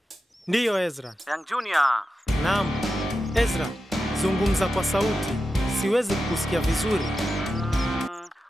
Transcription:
0.10 closed hi-hat medium
0.65 closed hi-hat medium
1.20 closed hi-hat medium
1.74 closed hi-hat medium
2.28 2.79 D1 medium
2.28 2.82 D2 medium
2.28 2.82 A2 loud
2.28 2.82 D3 medium
2.28 kick loud
2.28 ride medium
2.55 ride medium
2.82 3.08 G1 medium
2.82 3.09 G2 medium
2.82 3.10 D3 medium
2.82 3.10 G3 medium
2.82 snare loud
2.82 ride medium
3.10 3.35 D1 medium
3.10 3.32 D2 medium
3.10 3.32 A2 medium
3.10 ride medium
3.37 3.63 C2 medium
3.37 3.64 C3 medium
3.37 3.64 G3 medium
3.37 3.64 C4 loud
3.37 kick loud
3.37 ride medium
3.64 muted fingered electric bass stroke soft
3.64 muted overdriven electric guitar stroke medium
3.64 ride medium
3.92 4.43 D1 medium
3.92 4.45 D2 medium
3.92 4.46 A2 loud
3.92 4.46 D3 loud
3.92 snare loud
3.92 ride medium
4.19 ride medium
4.46 4.97 D1 medium
4.46 5.00 D2 medium
4.46 5.00 A2 medium
4.46 5.00 D3 loud
4.46 kick loud
4.46 ride medium
4.73 ride medium
5.01 5.26 G1 medium
5.01 5.27 G2 medium
5.01 5.27 D3 medium
5.01 5.28 G3 medium
5.01 snare loud
5.01 ride medium
5.28 5.53 D1 medium
5.28 5.50 D2 medium
5.28 5.50 A2 medium
5.28 ride medium
5.55 5.80 C2 medium
5.55 5.81 C3 medium
5.55 5.82 G3 loud
5.55 5.82 C4 loud
5.55 kick loud
5.55 ride medium
5.82 muted fingered electric bass stroke soft
5.82 muted overdriven electric guitar stroke medium
5.82 ride medium
6.09 6.60 D1 loud
6.09 6.63 D2 medium
6.09 6.63 A2 loud
6.09 6.64 D3 medium
6.09 snare loud
6.09 ride medium
6.37 ride medium
6.64 7.15 D1 loud
6.64 7.18 D2 medium
6.64 7.18 A2 medium
6.64 7.18 D3 loud
6.64 kick loud
6.64 ride medium
6.91 ride medium
7.18 7.44 G1 medium
7.18 7.45 G2 medium
7.18 7.45 D3 medium
7.18 7.46 G3 medium
7.18 snare medium
7.18 ride medium
7.46 7.71 D1 medium
7.46 7.68 D2 medium
7.46 7.68 A2 medium
7.46 ride medium
7.73 7.98 C2 medium
7.73 7.99 C3 medium
7.73 7.99 G3 loud
7.73 8.00 C4 loud
7.73 kick medium
7.73 ride medium
8.00 muted fingered electric bass stroke soft
8.00 muted overdriven electric guitar stroke medium
8.00 ride medium

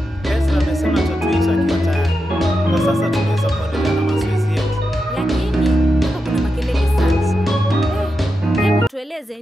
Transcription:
0.00 0.12 A1 soft
0.12 0.23 F#1 medium
0.24 0.59 C#2 medium
0.24 0.49 E4 medium
0.24 kick soft
0.24 snare medium
0.24 hi-hat pedal medium
0.24 ride medium
0.48 0.61 D4 medium
0.48 snare soft
0.48 ride soft
0.60 0.95 D#2 medium
0.60 0.84 D#4 medium
0.60 kick soft
0.60 ride medium
0.85 0.96 A3 medium
0.85 0.96 C#4 medium
0.85 0.97 D#4 medium
0.85 0.97 E4 medium
0.96 1.32 E2 medium
0.96 1.20 F#4 medium
0.96 kick soft
0.96 snare medium
0.96 hi-hat pedal soft
0.96 ride medium
1.21 1.67 F#3 medium
1.21 1.67 A#3 medium
1.21 1.67 E4 medium
1.21 1.33 G#4 medium
1.21 1.67 G#4 medium
1.32 1.55 F#2 medium
1.32 1.56 A#4 medium
1.32 kick soft
1.32 ride medium
1.56 1.62 F#2 soft
1.56 1.69 C#4 medium
1.69 2.04 F2 medium
1.69 1.93 E4 medium
1.69 kick soft
1.69 snare medium
1.69 hi-hat pedal medium
1.69 ride medium
1.93 2.06 G#4 medium
1.93 ride soft
2.04 2.40 E2 medium
2.04 2.30 A#4 medium
2.04 kick soft
2.04 ride medium
2.30 2.40 F#3 medium
2.30 2.41 A#3 medium
2.30 2.41 E4 medium
2.30 2.41 G#4 medium
2.30 2.41 C#5 medium
2.41 2.76 F#2 medium
2.41 2.66 D#5 loud
2.41 kick soft
2.41 snare medium
2.41 hi-hat pedal medium
2.41 ride medium
2.65 3.11 E3 medium
2.65 3.11 G#3 medium
2.65 3.12 C#4 medium
2.65 2.78 C5 medium
2.77 3.12 A#2 medium
2.77 3.01 C#5 loud
2.77 kick soft
2.77 ride medium
3.02 3.13 E4 medium
3.13 3.48 G#2 medium
3.13 3.37 G#4 medium
3.13 kick soft
3.13 snare medium
3.13 hi-hat pedal medium
3.13 ride medium
3.37 3.49 C#5 medium
3.37 ride soft
3.49 3.84 D#2 medium
3.49 3.65 D#5 medium
3.49 kick soft
3.49 ride medium
3.72 4.19 D#3 medium
3.72 4.20 A#3 medium
3.72 4.19 C#4 medium
3.72 4.20 G4 medium
3.72 snare medium
3.85 4.20 G2 medium
3.85 4.09 G4 medium
3.85 kick soft
3.85 snare medium
3.85 hi-hat pedal medium
3.85 ride medium
4.09 4.21 A#4 medium
4.09 ride soft
4.21 4.56 G#2 medium
4.21 4.55 F#4 medium
4.21 kick soft
4.21 ride medium
4.57 4.92 G#1 medium
4.57 4.81 B4 medium
4.57 kick soft
4.57 snare medium
4.57 hi-hat pedal medium
4.57 ride medium
4.82 5.15 D#5 medium
4.93 5.29 A#1 medium
4.93 kick soft
4.93 ride medium
5.17 5.28 F#3 medium
5.17 5.28 B3 medium
5.17 5.29 D#4 medium
5.29 5.65 B1 medium
5.29 kick soft
5.29 snare medium
5.29 hi-hat pedal medium
5.29 ride medium
5.52 5.99 F3 medium
5.52 6.00 B3 medium
5.52 6.00 D#4 medium
5.52 ride soft
5.66 6.01 C#2 medium
5.66 kick soft
5.66 ride medium
6.02 6.37 A#1 medium
6.02 kick soft
6.02 snare medium
6.02 hi-hat pedal medium
6.02 ride medium
6.25 6.37 F3 medium
6.25 6.37 B3 medium
6.25 6.37 D#4 medium
6.25 ride soft
6.37 6.73 B1 medium
6.37 kick soft
6.37 ride medium
6.62 ride medium
6.74 7.09 C#2 medium
6.74 6.98 G#4 medium
6.74 kick soft
6.74 snare medium
6.74 hi-hat pedal soft
6.98 7.09 F#3 medium
6.98 7.09 A#3 medium
6.98 7.10 E4 medium
6.98 7.10 G#4 medium
6.98 7.10 B4 loud
6.98 snare soft
6.98 ride soft
7.10 7.45 F#2 medium
7.10 7.45 G#4 medium
7.10 kick soft
7.10 ride medium
7.46 7.81 G#2 medium
7.46 7.70 C#5 medium
7.46 kick soft
7.46 snare medium
7.46 hi-hat pedal soft
7.46 ride medium
7.70 7.81 D#3 medium
7.70 7.81 A#3 medium
7.70 7.82 C#4 medium
7.70 7.82 G4 medium
7.70 8.05 D#5 medium
7.70 ride soft
7.82 8.18 D#2 medium
7.82 kick soft
7.82 ride medium
8.19 8.54 G2 medium
8.19 kick soft
8.19 snare medium
8.19 hi-hat pedal medium
8.19 ride medium
8.42 8.53 F3 medium
8.42 8.54 B3 medium
8.42 8.54 D#4 medium
8.55 8.87 G#2 medium
8.55 8.80 G#3 medium
8.55 8.80 D#4 medium
8.55 8.80 F4 medium
8.55 8.80 G#4 medium
8.55 kick soft
8.55 ride medium
8.81 8.87 A#3 medium
8.81 8.87 A#4 loud

